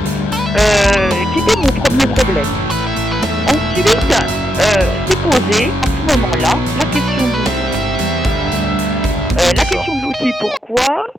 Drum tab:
CC |--------|--------|--------|--------|
HH |xxxxxxxx|xxxxxxxx|xxxxxxxx|xxxxxxxx|
SD |----o---|-o--o---|----o---|-o--o---|
BD |--oo--o-|o------o|--o---oo|-------o|

CC |----x---|
HH |xxxx----|
SD |--------|
BD |--ooo---|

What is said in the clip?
euh, qui était mon premier problème. Ensuite, s'est posé à ce moment-là la question de l'outil. Euh, la question de l'outil, pourquoi?